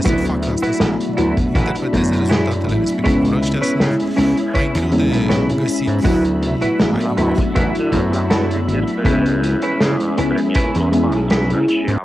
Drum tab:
HH |xxxxxxxxxxxxxxxx|xxxxxxxxxxxxxxxx|xxxxxxxxxxxxxxxx|xxxxxxxxxxxxxxxx|
SD |----o-------o---|----o-------o---|----o-------o---|----o-------o---|
BD |o------oo-o-----|o-------o-------|o------oo-o-----|o-------o-------|